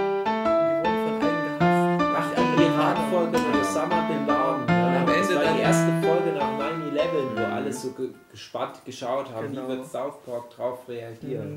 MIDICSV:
0, 0, Header, 1, 2, 480
1, 0, Start_track
1, 0, Key_signature, 0, "minor"
1, 0, Tempo, 383877
1, 1289, Time_signature, 4, 2, 24, 8
1, 12669, End_track
2, 0, Start_track
2, 0, Title_t, "Grand piano"
2, 0, Program_c, 0, 0
2, 0, Note_on_c, 0, 55, 79
2, 0, Note_on_c, 0, 67, 78
2, 0, Note_on_c, 0, 79, 75
2, 233, Note_off_c, 0, 55, 0
2, 236, Note_off_c, 0, 67, 0
2, 237, Note_off_c, 0, 79, 0
2, 318, Note_on_c, 0, 57, 76
2, 321, Note_on_c, 0, 69, 77
2, 327, Note_on_c, 0, 81, 71
2, 519, Note_off_c, 0, 57, 0
2, 521, Note_off_c, 0, 69, 0
2, 525, Note_off_c, 0, 81, 0
2, 564, Note_on_c, 0, 64, 83
2, 565, Note_on_c, 0, 76, 77
2, 569, Note_on_c, 0, 88, 71
2, 959, Note_off_c, 0, 64, 0
2, 960, Note_off_c, 0, 76, 0
2, 963, Note_off_c, 0, 88, 0
2, 1055, Note_on_c, 0, 69, 79
2, 1056, Note_on_c, 0, 57, 78
2, 1059, Note_on_c, 0, 81, 83
2, 1446, Note_off_c, 0, 69, 0
2, 1447, Note_off_c, 0, 57, 0
2, 1449, Note_off_c, 0, 81, 0
2, 1521, Note_on_c, 0, 62, 79
2, 1526, Note_on_c, 0, 74, 78
2, 1527, Note_on_c, 0, 86, 78
2, 1918, Note_off_c, 0, 62, 0
2, 1921, Note_off_c, 0, 74, 0
2, 1922, Note_off_c, 0, 86, 0
2, 2005, Note_on_c, 0, 53, 71
2, 2010, Note_on_c, 0, 65, 82
2, 2013, Note_on_c, 0, 77, 75
2, 2400, Note_off_c, 0, 53, 0
2, 2403, Note_off_c, 0, 65, 0
2, 2405, Note_off_c, 0, 77, 0
2, 2489, Note_on_c, 0, 62, 73
2, 2492, Note_on_c, 0, 74, 82
2, 2496, Note_on_c, 0, 86, 78
2, 2883, Note_off_c, 0, 62, 0
2, 2885, Note_off_c, 0, 74, 0
2, 2887, Note_off_c, 0, 86, 0
2, 2964, Note_on_c, 0, 59, 85
2, 2970, Note_on_c, 0, 71, 87
2, 2970, Note_on_c, 0, 83, 85
2, 3163, Note_off_c, 0, 59, 0
2, 3167, Note_off_c, 0, 71, 0
2, 3167, Note_off_c, 0, 83, 0
2, 3211, Note_on_c, 0, 50, 83
2, 3217, Note_on_c, 0, 62, 91
2, 3218, Note_on_c, 0, 74, 89
2, 3604, Note_off_c, 0, 50, 0
2, 3608, Note_off_c, 0, 62, 0
2, 3608, Note_off_c, 0, 74, 0
2, 3694, Note_on_c, 0, 57, 75
2, 3695, Note_on_c, 0, 69, 72
2, 3699, Note_on_c, 0, 81, 79
2, 4086, Note_off_c, 0, 57, 0
2, 4086, Note_off_c, 0, 69, 0
2, 4089, Note_off_c, 0, 81, 0
2, 4178, Note_on_c, 0, 59, 81
2, 4180, Note_on_c, 0, 71, 72
2, 4184, Note_on_c, 0, 83, 80
2, 4371, Note_off_c, 0, 59, 0
2, 4373, Note_off_c, 0, 71, 0
2, 4375, Note_off_c, 0, 83, 0
2, 4415, Note_on_c, 0, 62, 82
2, 4416, Note_on_c, 0, 74, 75
2, 4421, Note_on_c, 0, 86, 81
2, 4806, Note_off_c, 0, 62, 0
2, 4807, Note_off_c, 0, 74, 0
2, 4810, Note_off_c, 0, 86, 0
2, 4883, Note_on_c, 0, 57, 77
2, 4889, Note_on_c, 0, 69, 82
2, 4893, Note_on_c, 0, 81, 73
2, 5279, Note_off_c, 0, 57, 0
2, 5283, Note_off_c, 0, 69, 0
2, 5285, Note_off_c, 0, 81, 0
2, 5360, Note_on_c, 0, 62, 71
2, 5366, Note_on_c, 0, 86, 69
2, 5369, Note_on_c, 0, 74, 76
2, 5757, Note_off_c, 0, 62, 0
2, 5761, Note_off_c, 0, 86, 0
2, 5763, Note_off_c, 0, 74, 0
2, 5852, Note_on_c, 0, 65, 78
2, 5853, Note_on_c, 0, 53, 76
2, 5858, Note_on_c, 0, 77, 84
2, 6244, Note_off_c, 0, 65, 0
2, 6245, Note_off_c, 0, 53, 0
2, 6248, Note_off_c, 0, 77, 0
2, 6334, Note_on_c, 0, 62, 72
2, 6339, Note_on_c, 0, 74, 73
2, 6343, Note_on_c, 0, 86, 77
2, 6726, Note_off_c, 0, 62, 0
2, 6728, Note_off_c, 0, 74, 0
2, 6731, Note_off_c, 0, 86, 0
2, 6805, Note_on_c, 0, 69, 69
2, 6806, Note_on_c, 0, 57, 74
2, 6809, Note_on_c, 0, 81, 79
2, 7004, Note_off_c, 0, 57, 0
2, 7004, Note_off_c, 0, 69, 0
2, 7006, Note_off_c, 0, 81, 0
2, 7054, Note_on_c, 0, 52, 86
2, 7055, Note_on_c, 0, 64, 81
2, 7057, Note_on_c, 0, 76, 86
2, 7445, Note_off_c, 0, 52, 0
2, 7446, Note_off_c, 0, 64, 0
2, 7448, Note_off_c, 0, 76, 0
2, 7531, Note_on_c, 0, 55, 77
2, 7537, Note_on_c, 0, 67, 80
2, 7540, Note_on_c, 0, 79, 76
2, 7924, Note_off_c, 0, 55, 0
2, 7927, Note_off_c, 0, 67, 0
2, 7929, Note_off_c, 0, 79, 0
2, 8003, Note_on_c, 0, 57, 82
2, 8007, Note_on_c, 0, 69, 77
2, 8009, Note_on_c, 0, 81, 80
2, 8202, Note_off_c, 0, 57, 0
2, 8205, Note_off_c, 0, 69, 0
2, 8206, Note_off_c, 0, 81, 0
2, 8251, Note_on_c, 0, 64, 81
2, 8255, Note_on_c, 0, 76, 81
2, 8258, Note_on_c, 0, 88, 80
2, 8644, Note_off_c, 0, 64, 0
2, 8646, Note_off_c, 0, 76, 0
2, 8648, Note_off_c, 0, 88, 0
2, 8729, Note_on_c, 0, 60, 74
2, 8731, Note_on_c, 0, 72, 80
2, 8735, Note_on_c, 0, 84, 85
2, 9123, Note_off_c, 0, 60, 0
2, 9124, Note_off_c, 0, 72, 0
2, 9126, Note_off_c, 0, 84, 0
2, 9213, Note_on_c, 0, 65, 87
2, 9214, Note_on_c, 0, 89, 81
2, 9216, Note_on_c, 0, 77, 80
2, 9605, Note_off_c, 0, 65, 0
2, 9606, Note_off_c, 0, 89, 0
2, 9607, Note_off_c, 0, 77, 0
2, 9691, Note_on_c, 0, 57, 81
2, 9696, Note_on_c, 0, 69, 80
2, 9699, Note_on_c, 0, 81, 76
2, 10084, Note_off_c, 0, 57, 0
2, 10087, Note_off_c, 0, 69, 0
2, 10089, Note_off_c, 0, 81, 0
2, 10173, Note_on_c, 0, 65, 80
2, 10177, Note_on_c, 0, 77, 74
2, 10177, Note_on_c, 0, 89, 85
2, 10565, Note_off_c, 0, 65, 0
2, 10567, Note_off_c, 0, 77, 0
2, 10567, Note_off_c, 0, 89, 0
2, 10648, Note_on_c, 0, 60, 71
2, 10652, Note_on_c, 0, 72, 85
2, 10658, Note_on_c, 0, 84, 71
2, 10846, Note_off_c, 0, 60, 0
2, 10848, Note_off_c, 0, 72, 0
2, 10851, Note_off_c, 0, 84, 0
2, 12669, End_track
0, 0, End_of_file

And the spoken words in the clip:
und die wurden von allen gehasst. Ach, die Amerikaner- Irak-Folge mit Ja. Osama Bin Laden. Ne? Und am das Ende war dann- die erste Folge nach 9-11, wo Mhm. alle so ge gespannt geschaut haben, Genau. wie wird South Park drauf reagieren.